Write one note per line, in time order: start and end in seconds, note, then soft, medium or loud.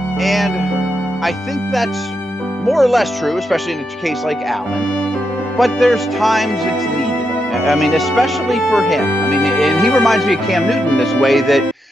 0.00 0.15 D2 medium
0.00 1.25 F#3 medium
0.00 1.27 F#5 medium
0.16 0.66 D4 soft
0.16 0.66 A4 soft
0.71 1.23 C4 soft
0.71 1.23 D4 soft
0.71 1.23 A4 soft
0.71 1.12 C5 medium
1.25 1.82 G2 soft
1.25 2.93 G3 medium
1.25 2.96 G5 medium
1.83 2.36 D4 soft
1.83 2.37 G4 soft
2.39 2.93 B3 soft
2.39 2.93 D4 soft
2.39 2.93 G4 soft
2.39 2.81 B4 soft
2.94 3.49 B3 soft
2.94 3.50 G4 soft
2.94 3.51 E5 medium
2.98 3.50 D4 soft
3.50 4.06 D4 soft
3.50 4.07 G4 soft
3.50 4.09 D5 soft
4.07 4.60 B3 soft
4.07 4.60 D4 soft
4.07 4.60 F#5 soft
4.12 4.61 G4 soft
4.61 7.47 B3 medium
4.61 5.16 D4 medium
4.61 5.15 D5 medium
4.66 7.50 G2 medium
4.91 5.29 D4 soft
5.14 5.66 C4 medium
5.14 5.53 G4 medium
5.14 5.64 C5 medium
5.39 5.78 D4 soft
5.63 6.14 D4 medium
5.63 6.02 G4 medium
5.63 6.10 D5 medium
5.88 6.26 D4 soft
6.11 7.53 E4 medium
6.11 6.50 G4 medium
6.11 7.50 E5 medium
6.37 6.74 D4 soft
6.61 6.98 B3 medium
6.85 7.07 A3 soft
7.06 7.44 B3 soft
7.29 7.53 B4 medium
7.52 8.94 F#2 medium
7.52 8.94 C4 medium
7.52 8.52 F#4 medium
7.52 8.49 F#5 medium
7.80 8.17 D4 soft
8.03 8.41 A4 medium
8.27 8.65 D4 soft
8.50 9.00 A4 medium
8.50 8.90 A4 medium
8.50 8.97 A5 medium
8.74 8.98 D4 soft
8.98 10.36 G2 medium
8.98 10.36 B3 medium
8.98 10.38 G4 medium
8.98 10.37 G5 loud
9.21 9.59 D4 soft
9.45 9.83 G4 medium
9.68 10.06 D4 medium
9.90 10.29 G4 medium
10.15 10.39 D4 medium
10.39 11.71 A2 medium
10.39 11.71 C4 medium
10.39 10.88 E4 medium
10.39 10.86 E5 medium
10.61 11.00 C4 medium
10.86 11.34 D4 medium
10.86 11.24 E4 medium
10.86 11.35 D5 medium
11.11 11.48 C4 medium
11.33 11.71 E4 medium
11.33 11.71 E5 medium
11.57 11.71 C4 soft